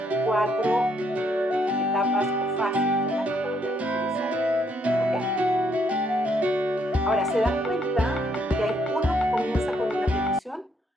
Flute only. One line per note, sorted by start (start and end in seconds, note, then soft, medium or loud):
0.09 0.27 E5 medium
0.26 0.31 F#5 medium
0.30 0.44 E5 medium
0.43 0.48 D5 medium
0.47 0.63 E5 medium
0.62 0.87 F#5 loud
1.08 1.16 E5 medium
1.14 1.52 D5 medium
1.50 1.69 F#5 medium
1.67 2.57 G5 medium
2.74 3.07 G5 loud
3.10 3.28 E5 medium
3.26 3.46 D5 medium
3.44 3.60 B4 medium
3.61 3.77 B4 medium
3.78 4.12 C5 medium
4.14 4.33 D5 medium
4.31 4.60 E5 loud
4.84 5.16 E5 loud
5.15 5.22 A5 soft
5.20 5.37 G5 medium
5.36 5.71 F#5 loud
5.72 5.90 E5 medium
5.89 6.07 G5 medium
6.08 6.27 F#5 medium
6.25 6.44 E5 medium
6.42 6.95 D5 medium
6.93 7.32 G5 loud
7.31 7.48 E5 medium
7.46 7.64 D5 loud
7.64 7.80 B4 medium
7.83 8.00 B4 medium
7.98 8.34 C5 medium
8.35 8.54 D5 medium
8.52 8.62 E5 medium
8.63 8.75 E5 medium
8.77 8.86 E5 medium
8.87 9.06 E5 medium
9.05 9.40 F#5 loud
9.58 9.74 D5 medium
9.77 9.91 E5 medium
9.93 10.08 F#5 medium
10.09 10.39 G5 medium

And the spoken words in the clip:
cuatro etapas o fases, ya las vamos a caracterizar. Ok. Ahora, ¿se dan cuenta que hay uno que comienza con una petición